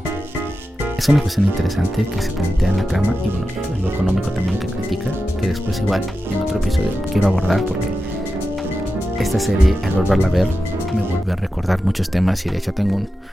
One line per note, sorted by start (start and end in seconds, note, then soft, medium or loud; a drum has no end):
0.05 0.16 F2 loud
0.05 0.15 D#4 loud
0.05 0.15 F4 medium
0.05 0.15 G#4 medium
0.05 high conga loud
0.05 long guiro loud
0.05 claves loud
0.05 maracas loud
0.35 0.46 F2 medium
0.35 0.45 D#4 loud
0.35 0.45 F4 medium
0.35 0.45 G#4 medium
0.35 high conga loud
0.35 long guiro loud
0.35 claves loud
0.35 maracas medium
0.79 0.91 A#1 medium
0.79 0.90 F4 loud
0.79 0.90 G#4 loud
0.79 0.90 A#4 loud
0.79 high conga loud
0.79 long guiro loud
0.79 claves loud
0.79 maracas loud
1.09 1.21 A#1 loud
1.09 1.19 F4 loud
1.09 1.19 G#4 loud
1.09 1.19 A#4 loud
1.09 high conga loud
1.09 claves loud
1.09 maracas loud
1.24 long guiro medium
1.24 maracas medium
1.40 high conga soft
1.40 maracas soft
1.47 1.68 A#3 medium
1.47 1.68 D4 medium
1.47 1.68 F4 medium
1.47 1.68 G4 medium
1.54 high conga medium
1.54 short guiro medium
1.54 claves medium
1.54 maracas soft
1.69 2.11 A#1 medium
1.69 short guiro medium
1.69 maracas medium
1.76 1.97 A#3 medium
1.76 1.97 D4 medium
1.76 1.98 F4 medium
1.76 1.98 G4 medium
1.84 high conga soft
1.84 long guiro medium
1.84 maracas medium
1.98 2.16 A#3 medium
1.98 high conga soft
1.98 claves medium
1.98 maracas soft
2.06 2.27 A#3 medium
2.06 2.27 D4 medium
2.06 2.28 F4 medium
2.06 2.28 G4 medium
2.14 2.83 F#1 medium
2.14 2.29 G3 medium
2.14 high conga soft
2.14 short guiro medium
2.14 maracas soft
2.29 2.46 D#3 medium
2.29 high conga medium
2.29 short guiro medium
2.29 maracas medium
2.36 2.44 A#3 medium
2.36 2.44 D4 medium
2.36 2.44 F4 medium
2.36 2.44 G4 medium
2.43 2.59 E3 medium
2.43 high conga soft
2.43 long guiro medium
2.43 claves medium
2.43 maracas medium
2.59 2.75 F3 medium
2.59 high conga soft
2.59 maracas soft
2.66 2.87 A#3 medium
2.66 2.87 C#4 medium
2.66 2.87 E4 medium
2.66 2.88 G#4 medium
2.74 2.88 F#3 medium
2.74 high conga medium
2.74 short guiro medium
2.74 maracas soft
2.88 3.30 C#2 medium
2.88 3.05 G#3 medium
2.88 short guiro medium
2.88 maracas medium
2.96 3.17 A#3 medium
2.96 3.17 C#4 medium
2.96 3.17 E4 medium
2.96 3.17 G#4 medium
3.03 3.18 A#3 medium
3.03 high conga soft
3.03 low conga medium
3.03 long guiro medium
3.03 claves medium
3.03 maracas medium
3.19 3.28 F#3 medium
3.19 high conga soft
3.19 low conga medium
3.19 maracas soft
3.26 3.47 A#3 medium
3.26 3.47 C#4 medium
3.26 3.47 E4 medium
3.26 3.48 G#4 medium
3.34 4.03 B1 medium
3.34 high conga medium
3.34 short guiro medium
3.34 maracas soft
3.48 short guiro medium
3.48 claves medium
3.48 maracas medium
3.56 3.63 A#3 medium
3.56 3.64 C#4 medium
3.56 3.64 E4 medium
3.56 3.64 G#4 loud
3.63 high conga soft
3.63 long guiro medium
3.63 maracas loud
3.79 high conga soft
3.79 maracas soft
3.85 4.06 G#3 medium
3.85 4.07 C#4 medium
3.85 4.07 D#4 medium
3.85 4.07 F#4 medium
3.93 high conga medium
3.93 short guiro medium
3.93 claves medium
3.93 maracas soft
4.08 4.50 B2 medium
4.08 short guiro medium
4.08 maracas medium
4.15 4.36 G#3 medium
4.15 4.37 C#4 medium
4.15 4.37 D#4 medium
4.15 4.37 F4 medium
4.23 long guiro medium
4.23 maracas medium
4.38 high conga soft
4.38 claves medium
4.38 maracas soft
4.45 4.66 G#3 medium
4.45 4.66 C#4 medium
4.45 4.66 D#4 medium
4.45 4.67 F#4 medium
4.53 5.22 A#2 medium
4.53 4.85 B3 medium
4.53 high conga soft
4.53 short guiro medium
4.53 maracas soft
4.68 high conga medium
4.68 short guiro medium
4.68 maracas medium
4.75 4.83 G#3 medium
4.75 4.83 C#4 medium
4.75 4.83 D#4 medium
4.75 4.83 F#4 medium
4.83 5.14 G3 medium
4.83 high conga soft
4.83 long guiro medium
4.83 claves medium
4.83 maracas medium
4.98 high conga soft
4.98 maracas soft
5.05 5.26 G#3 medium
5.05 5.26 C4 medium
5.05 5.26 C#4 medium
5.05 5.27 F4 medium
5.13 5.45 G#3 medium
5.13 high conga medium
5.13 short guiro medium
5.13 maracas soft
5.28 5.55 D#2 loud
5.28 short guiro medium
5.28 maracas medium
5.35 5.42 G#3 medium
5.35 5.42 C4 medium
5.35 5.43 C#4 medium
5.35 5.43 F4 medium
5.43 5.74 A#3 medium
5.43 high conga soft
5.43 low conga medium
5.43 long guiro medium
5.43 claves medium
5.43 maracas medium
5.57 5.71 A#1 medium
5.57 high conga medium
5.57 maracas soft
5.64 5.86 G3 medium
5.64 5.86 C4 medium
5.64 5.86 C#4 medium
5.64 5.86 F4 medium
5.72 6.41 G#1 medium
5.72 5.88 C4 medium
5.72 low conga medium
5.72 short guiro medium
5.72 maracas soft
5.87 low conga medium
5.87 short guiro medium
5.87 claves medium
5.87 maracas medium
5.94 6.02 G3 medium
5.94 6.02 C4 medium
5.94 6.02 C#4 medium
5.94 6.02 F4 medium
6.02 high conga soft
6.02 long guiro medium
6.02 maracas medium
6.17 high conga soft
6.17 maracas soft
6.24 6.45 G3 medium
6.24 6.46 A#3 medium
6.24 6.46 C4 medium
6.24 6.46 D#4 medium
6.32 6.63 D#4 medium
6.32 high conga medium
6.32 short guiro medium
6.32 claves medium
6.32 maracas soft
6.47 6.88 D#2 medium
6.47 short guiro medium
6.47 maracas medium
6.54 6.75 G3 medium
6.54 6.75 A#3 medium
6.54 6.76 C4 medium
6.54 6.76 D#4 medium
6.62 6.93 C4 medium
6.62 high conga soft
6.62 long guiro medium
6.62 maracas medium
6.77 high conga soft
6.77 claves medium
6.77 maracas soft
6.84 7.05 G3 medium
6.84 7.05 A#3 medium
6.84 7.05 C4 medium
6.84 7.06 D#4 medium
6.92 7.61 E2 medium
6.92 7.24 D4 medium
6.92 high conga soft
6.92 short guiro medium
6.92 maracas soft
7.06 high conga medium
7.06 short guiro medium
7.06 maracas medium
7.13 7.21 G3 medium
7.13 7.22 A#3 medium
7.13 7.22 C4 medium
7.13 7.22 D#4 medium
7.21 7.52 E4 medium
7.21 high conga soft
7.21 long guiro medium
7.21 claves medium
7.21 maracas medium
7.36 high conga soft
7.36 maracas soft
7.43 7.65 F#3 medium
7.43 7.65 G#3 medium
7.43 7.65 C#4 medium
7.43 7.65 D4 medium
7.51 7.66 F#4 loud
7.51 high conga medium
7.51 short guiro medium
7.51 maracas soft
7.66 7.94 B1 medium
7.66 short guiro medium
7.66 maracas medium
7.74 7.95 F#3 medium
7.74 7.95 G#3 medium
7.74 7.95 C#4 medium
7.74 7.95 D4 medium
7.81 high conga soft
7.81 low conga medium
7.81 long guiro medium
7.81 claves medium
7.81 maracas medium
7.96 8.10 C#2 medium
7.96 high conga soft
7.96 maracas soft
8.04 8.25 F#3 medium
8.04 8.25 G#3 medium
8.04 8.25 C#4 medium
8.04 8.25 D4 medium
8.10 8.80 D#2 medium
8.10 8.43 E4 medium
8.10 high conga medium
8.10 short guiro medium
8.10 maracas soft
8.26 short guiro medium
8.26 claves medium
8.26 maracas medium
8.34 8.41 F#3 medium
8.34 8.41 G#3 medium
8.34 8.41 C#4 medium
8.34 8.42 D4 medium
8.41 8.72 D4 medium
8.41 high conga soft
8.41 long guiro medium
8.41 maracas loud
8.56 high conga soft
8.56 maracas soft
8.64 8.85 F3 medium
8.64 8.85 G3 medium
8.64 8.85 A#3 medium
8.64 8.85 D4 medium
8.71 9.01 D#4 medium
8.71 high conga medium
8.71 short guiro medium
8.71 claves medium
8.71 maracas soft
8.85 9.27 A#1 loud
8.85 short guiro medium
8.85 maracas medium
8.94 9.14 F3 medium
8.94 9.15 G3 medium
8.94 9.15 A#3 medium
8.94 9.15 F4 medium
9.00 9.33 F4 medium
9.00 high conga soft
9.00 long guiro medium
9.00 maracas medium
9.16 high conga soft
9.16 claves medium
9.16 maracas soft
9.24 9.44 F3 medium
9.24 9.44 G3 medium
9.24 9.45 A#3 medium
9.24 9.45 D4 medium
9.30 10.00 D#2 medium
9.30 9.46 G4 medium
9.30 high conga soft
9.30 short guiro medium
9.30 maracas soft
9.45 short guiro medium
9.45 maracas medium
9.54 9.74 F3 medium
9.54 9.74 G3 medium
9.54 9.75 A#3 medium
9.54 9.75 D#4 loud
9.60 high conga soft
9.60 long guiro medium
9.60 claves medium
9.60 maracas loud
9.76 high conga soft
9.76 maracas soft
9.83 10.04 F3 medium
9.83 10.04 G3 medium
9.83 10.04 A#3 medium
9.83 10.05 D4 medium
9.90 10.22 G4 medium
9.90 high conga loud
9.90 short guiro medium
9.90 maracas soft
10.05 10.33 C2 medium
10.05 short guiro medium
10.05 maracas medium
10.13 10.20 F3 medium
10.13 10.21 G3 medium
10.13 10.21 A#3 medium
10.13 10.21 D4 medium
10.20 10.52 D#4 medium
10.20 high conga soft
10.20 low conga medium
10.20 long guiro medium
10.20 claves medium
10.20 maracas medium
10.35 10.49 D#2 medium
10.35 high conga soft
10.35 low conga medium
10.35 maracas soft
10.42 10.63 E3 medium
10.42 10.64 G#3 medium
10.42 10.64 A#3 medium
10.42 10.64 D#4 medium
10.49 11.19 F2 medium
10.49 10.81 E4 medium
10.49 high conga medium
10.49 short guiro medium
10.49 maracas soft
10.65 high conga medium
10.65 short guiro medium
10.65 claves medium
10.65 maracas medium
10.72 10.80 E3 medium
10.72 10.80 G#3 medium
10.72 10.80 A#3 medium
10.72 10.80 D#4 medium
10.79 11.09 F4 medium
10.79 high conga soft
10.79 long guiro medium
10.79 maracas medium
10.96 high conga soft
10.96 maracas soft
11.02 11.23 G3 medium
11.02 11.23 G#3 medium
11.02 11.23 C4 medium
11.02 11.23 D#4 medium
11.10 11.19 F4 medium
11.10 high conga medium
11.10 short guiro medium
11.10 claves medium
11.10 maracas soft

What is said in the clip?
Es una cuestión interesante que se plantea en la trama y bueno, lo económico también que critica, que después igual en otro episodio quiero abordar porque esta serie al volverla a ver me volvió a recordar muchos temas y de hecho tengo un,